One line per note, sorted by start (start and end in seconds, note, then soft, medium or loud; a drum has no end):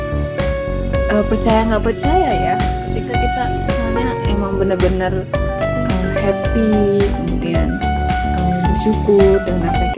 0.00 0.65 A2 medium
0.00 0.65 D3 medium
0.00 5.31 F#3 medium
0.00 0.63 D4 medium
0.00 5.31 F#4 medium
0.00 0.41 D5 medium
0.12 0.24 D2 loud
0.38 0.51 D2 loud
0.38 0.77 C#5 medium
0.38 kick loud
0.38 snare loud
0.67 1.02 F#1 loud
0.67 5.31 A#2 medium
0.67 5.31 C#3 medium
0.67 5.31 C#4 medium
0.93 1.51 C#5 medium
0.93 kick loud
1.22 1.34 F#1 loud
1.36 1.48 F#1 loud
1.48 2.06 E5 medium
1.48 kick loud
1.48 snare loud
1.63 1.75 F#1 medium
1.77 1.89 F#1 loud
2.03 2.16 F#1 loud
2.03 2.29 F#5 medium
2.03 kick loud
2.31 2.44 F#1 loud
2.31 2.83 F#5 medium
2.60 2.71 F#1 loud
2.60 kick loud
2.60 snare loud
2.87 2.99 F#1 medium
3.14 3.26 F#1 loud
3.14 3.71 F#5 loud
3.14 kick loud
3.42 3.54 F#1 loud
3.56 3.68 F#1 loud
3.69 3.98 C#5 medium
3.69 kick loud
3.69 snare loud
3.84 3.95 F#1 loud
3.96 4.09 F#1 medium
3.96 4.75 A#4 medium
4.25 4.37 F#1 loud
4.25 kick loud
4.52 4.64 F#1 loud
4.80 4.92 F#1 loud
4.80 kick loud
4.80 snare loud
5.08 5.19 F#1 loud
5.34 5.47 G1 loud
5.34 7.53 B2 medium
5.34 7.53 D3 medium
5.34 7.53 G3 medium
5.34 5.45 B3 loud
5.34 7.53 D4 medium
5.34 7.53 G4 medium
5.34 5.60 D5 medium
5.34 kick loud
5.34 closed hi-hat medium
5.49 5.59 G5 medium
5.61 5.74 G1 loud
5.61 6.13 E5 loud
5.61 closed hi-hat medium
5.76 5.88 G1 medium
5.76 5.87 B3 medium
5.90 kick loud
5.90 snare loud
5.90 closed hi-hat medium
6.04 6.15 G1 medium
6.04 6.14 G6 medium
6.16 6.29 G1 loud
6.16 6.42 D5 medium
6.16 closed hi-hat medium
6.31 6.42 G5 medium
6.44 6.57 G1 loud
6.44 7.23 D5 medium
6.44 6.55 G6 loud
6.44 kick loud
6.44 closed hi-hat medium
6.59 6.69 B3 medium
6.72 6.84 G1 loud
6.72 6.83 G5 medium
6.72 closed hi-hat medium
7.00 7.12 G1 loud
7.00 7.10 B3 medium
7.00 kick loud
7.00 snare loud
7.00 closed hi-hat medium
7.14 7.24 G5 medium
7.28 7.39 G1 loud
7.28 closed hi-hat medium
7.41 7.52 B3 medium
7.54 7.67 D2 loud
7.54 9.46 A2 medium
7.54 9.46 D3 medium
7.54 9.94 F#3 medium
7.54 9.46 D4 medium
7.54 9.94 F#4 medium
7.54 7.60 E5 medium
7.54 7.66 F#5 loud
7.54 kick loud
7.54 closed hi-hat medium
7.69 7.79 F#6 medium
7.81 7.94 D2 medium
7.81 7.93 A3 medium
7.81 8.07 F#5 medium
7.81 closed hi-hat medium
7.96 8.08 D2 loud
7.96 8.07 F#5 medium
8.09 8.61 F#5 medium
8.09 8.21 F#6 loud
8.09 kick loud
8.09 snare loud
8.09 closed hi-hat medium
8.24 8.36 D2 loud
8.24 8.34 A3 medium
8.38 8.49 D2 loud
8.38 8.48 F#5 medium
8.38 closed hi-hat medium
8.52 8.62 F#6 medium
8.64 8.77 D2 loud
8.64 8.76 A3 medium
8.64 9.21 A5 medium
8.64 kick loud
8.64 closed hi-hat medium
8.79 8.89 F#5 medium
8.93 9.04 D2 loud
8.93 closed hi-hat medium
9.07 9.17 A3 medium
9.19 9.32 D2 loud
9.19 9.58 E5 medium
9.19 9.31 F#5 loud
9.19 kick loud
9.19 snare loud
9.19 closed hi-hat medium
9.34 9.44 F#6 medium
9.48 9.82 F#1 loud
9.48 9.94 A#2 medium
9.48 9.94 C#3 medium
9.48 9.58 A#3 medium
9.48 9.94 C#4 medium
9.48 closed hi-hat medium
9.62 9.72 F#5 medium
9.67 9.75 G5 medium
9.74 9.86 A#3 medium
9.74 9.94 F#5 medium
9.74 kick loud
9.74 closed hi-hat medium
9.89 9.94 F#5 medium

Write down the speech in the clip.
uh, percaya nggak percaya ya ketika kita misalnya emang benar-benar uh, happy kemudian uh, bersyukur dengan apa yang